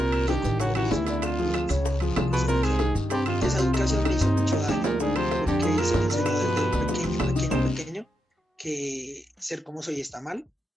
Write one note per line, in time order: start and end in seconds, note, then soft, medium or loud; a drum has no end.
0.00 0.38 C2 medium
0.00 0.25 A#2 medium
0.00 0.23 C3 medium
0.00 0.23 C4 medium
0.00 0.26 A#4 loud
0.00 0.23 C5 medium
0.12 high timbale medium
0.12 claves medium
0.12 maracas soft
0.28 0.57 G2 medium
0.28 0.54 D#3 medium
0.28 0.55 D#4 medium
0.28 0.58 G4 loud
0.28 0.55 G4 medium
0.28 high bongo medium
0.28 high timbale medium
0.28 low timbale medium
0.28 short guiro medium
0.28 maracas soft
0.44 0.88 A1 loud
0.44 short guiro medium
0.44 maracas medium
0.60 0.75 F#2 medium
0.60 0.73 C#3 medium
0.60 0.73 C#4 medium
0.60 0.75 F#4 medium
0.60 0.73 C#5 medium
0.60 high bongo medium
0.60 high timbale medium
0.60 long guiro medium
0.60 maracas medium
0.75 0.92 F#2 medium
0.75 1.01 E3 medium
0.75 1.02 E4 medium
0.75 0.93 F#4 medium
0.75 1.02 G4 medium
0.75 high timbale medium
0.75 claves medium
0.75 maracas soft
0.91 1.64 D2 medium
0.91 1.25 E2 medium
0.91 1.25 E4 medium
0.91 high bongo medium
0.91 low bongo medium
0.91 low timbale medium
0.91 short guiro medium
0.91 maracas soft
1.06 1.32 D3 medium
1.06 1.33 D4 medium
1.06 1.33 D5 medium
1.06 high timbale medium
1.06 short guiro medium
1.06 maracas medium
1.22 1.70 F2 medium
1.22 1.70 F4 medium
1.22 high bongo medium
1.22 high timbale medium
1.22 long guiro medium
1.22 claves medium
1.22 maracas medium
1.39 1.51 F3 medium
1.39 1.52 F4 medium
1.39 1.52 G#4 medium
1.39 high bongo soft
1.39 maracas soft
1.54 1.67 F3 medium
1.54 1.67 F4 medium
1.54 1.68 G#4 medium
1.54 high bongo medium
1.54 high timbale medium
1.54 low timbale medium
1.54 short guiro medium
1.54 claves medium
1.54 maracas soft
1.69 2.13 C#2 loud
1.69 1.95 C#3 medium
1.69 1.96 C#4 medium
1.69 1.96 C#5 medium
1.69 high bongo soft
1.69 high timbale medium
1.69 short guiro medium
1.69 maracas medium
1.85 high bongo medium
1.85 long guiro medium
1.85 maracas medium
2.00 2.14 F3 medium
2.00 2.14 F4 medium
2.00 2.14 G#4 medium
2.00 high timbale medium
2.00 maracas soft
2.16 2.90 C2 medium
2.16 2.43 F3 medium
2.16 2.43 F4 medium
2.16 2.43 G#4 medium
2.16 high bongo medium
2.16 low bongo medium
2.16 high timbale loud
2.16 low timbale medium
2.16 short guiro medium
2.16 claves medium
2.16 maracas soft
2.33 2.47 B2 medium
2.33 2.47 B4 medium
2.33 high bongo soft
2.33 short guiro medium
2.33 maracas medium
2.48 2.64 A#2 medium
2.48 2.74 C3 medium
2.48 2.74 C4 medium
2.48 2.65 A#4 loud
2.48 2.74 C5 medium
2.48 high bongo medium
2.48 long guiro medium
2.48 maracas medium
2.63 2.95 G#2 medium
2.63 2.95 G#4 loud
2.63 high timbale medium
2.63 claves medium
2.63 maracas soft
2.79 3.06 D#3 medium
2.79 3.06 D#4 medium
2.79 3.06 G4 medium
2.79 high bongo medium
2.79 high timbale medium
2.79 low timbale medium
2.79 short guiro medium
2.79 maracas soft
2.95 3.39 G2 loud
2.95 short guiro medium
2.95 maracas medium
3.10 3.25 G2 medium
3.10 3.24 C3 medium
3.10 3.24 C4 medium
3.10 3.26 G4 loud
3.10 3.24 C5 medium
3.10 high bongo medium
3.10 high timbale medium
3.10 long guiro medium
3.10 maracas medium
3.26 3.41 F2 medium
3.26 3.52 D#3 medium
3.26 3.53 D#4 medium
3.26 3.42 F4 medium
3.26 3.53 G4 medium
3.26 high timbale medium
3.26 claves medium
3.26 maracas soft
3.42 4.15 C2 medium
3.42 3.61 D2 medium
3.42 3.60 D4 medium
3.42 high bongo medium
3.42 low bongo medium
3.42 low timbale medium
3.42 short guiro medium
3.42 maracas soft
3.58 3.74 F2 medium
3.58 3.84 C3 medium
3.58 3.84 C4 medium
3.58 3.73 F4 medium
3.58 3.84 C5 medium
3.58 high timbale medium
3.58 short guiro medium
3.58 maracas medium
3.73 4.65 D#2 medium
3.73 4.64 D#4 medium
3.73 high bongo medium
3.73 high timbale medium
3.73 long guiro medium
3.73 claves medium
3.73 maracas medium
3.90 4.03 D#3 medium
3.90 4.03 D#4 medium
3.90 4.03 G4 medium
3.90 high bongo soft
3.90 maracas soft
4.05 4.18 D#3 medium
4.05 4.18 D#4 medium
4.05 4.18 G4 medium
4.05 high bongo medium
4.05 high timbale medium
4.05 low timbale medium
4.05 short guiro medium
4.05 claves medium
4.05 maracas soft
4.21 4.65 G2 loud
4.21 4.47 C3 medium
4.21 4.47 C4 medium
4.21 4.47 C5 medium
4.21 high timbale medium
4.21 short guiro medium
4.21 maracas medium
4.37 low bongo medium
4.37 long guiro medium
4.37 maracas medium
4.52 4.66 D#3 medium
4.52 4.66 D#4 medium
4.52 4.66 G4 medium
4.52 low bongo loud
4.52 high timbale loud
4.52 maracas soft
4.68 5.41 D2 medium
4.68 4.84 G2 medium
4.68 4.95 F3 medium
4.68 4.95 D#4 medium
4.68 4.95 G4 medium
4.68 4.84 G4 medium
4.68 low bongo medium
4.68 low timbale medium
4.68 short guiro medium
4.68 claves medium
4.68 maracas soft
4.84 4.99 A#2 medium
4.84 4.99 A#4 medium
4.84 low bongo loud
4.84 low timbale loud
4.84 short guiro medium
4.84 maracas medium
5.00 5.18 G#2 medium
5.00 5.13 D3 medium
5.00 5.13 D4 medium
5.00 5.18 G#4 loud
5.00 5.13 D5 medium
5.00 high bongo medium
5.00 long guiro medium
5.00 maracas medium
5.16 5.47 C3 medium
5.16 5.42 F3 medium
5.16 5.42 F4 medium
5.16 5.42 G#4 medium
5.16 5.46 C5 loud
5.16 high timbale medium
5.16 claves medium
5.16 maracas soft
5.31 high bongo medium
5.31 high timbale medium
5.31 low timbale medium
5.31 short guiro medium
5.31 maracas soft
5.46 5.91 F2 loud
5.46 5.65 G2 medium
5.46 5.60 D3 medium
5.46 5.60 D4 medium
5.46 5.63 G4 medium
5.46 5.61 D5 medium
5.46 short guiro medium
5.46 maracas medium
5.62 5.81 G#2 medium
5.62 5.76 F3 medium
5.62 5.76 F4 medium
5.62 5.80 G#4 loud
5.62 5.76 G#4 medium
5.62 high bongo medium
5.62 high timbale medium
5.62 long guiro medium
5.62 maracas medium
5.78 6.10 A#2 medium
5.78 6.05 F3 medium
5.78 6.05 F4 medium
5.78 6.05 G#4 medium
5.78 6.08 A#4 medium
5.78 high timbale medium
5.78 claves medium
5.78 maracas soft
5.94 6.67 G2 medium
5.94 high bongo medium
5.94 low bongo medium
5.94 low timbale medium
5.94 short guiro medium
5.94 maracas soft
6.09 7.16 B2 medium
6.09 6.36 D3 medium
6.09 6.36 D4 medium
6.09 7.15 B4 loud
6.09 6.36 D5 medium
6.09 high timbale medium
6.09 short guiro medium
6.09 maracas medium
6.26 high bongo medium
6.26 high timbale medium
6.26 long guiro medium
6.26 claves medium
6.26 maracas medium
6.41 6.67 F3 medium
6.41 6.68 F4 medium
6.41 6.68 G4 medium
6.41 high bongo soft
6.41 maracas soft
6.57 high bongo medium
6.57 high timbale loud
6.57 low timbale medium
6.57 short guiro medium
6.57 claves medium
6.57 maracas soft
6.72 7.02 D2 medium
6.72 6.86 D3 medium
6.72 6.86 D4 medium
6.72 6.86 D5 medium
6.72 high bongo soft
6.72 high timbale medium
6.72 short guiro medium
6.72 maracas medium
6.88 7.02 F3 medium
6.88 7.02 F4 medium
6.88 7.02 G4 medium
6.88 high bongo medium
6.88 long guiro medium
6.88 maracas medium
7.04 7.19 D2 medium
7.04 7.30 F3 medium
7.04 7.30 F4 medium
7.04 7.31 G4 medium
7.04 high timbale medium
7.04 maracas soft
7.20 7.48 C2 medium
7.20 high bongo medium
7.20 low bongo medium
7.20 high timbale medium
7.20 low timbale medium
7.20 short guiro medium
7.20 claves medium
7.20 maracas soft
7.35 7.48 D#3 medium
7.35 7.49 D#4 medium
7.35 7.49 D#5 medium
7.35 high bongo soft
7.35 short guiro medium
7.35 maracas medium
7.50 7.66 C2 medium
7.50 7.65 C3 medium
7.50 7.66 C3 medium
7.50 7.66 G3 medium
7.50 7.66 A#3 medium
7.50 7.66 C4 medium
7.50 7.66 D4 medium
7.50 7.66 D#4 loud
7.50 7.66 C5 medium
7.50 low bongo medium
7.50 low timbale medium
7.50 long guiro medium
7.50 claves medium
7.50 maracas loud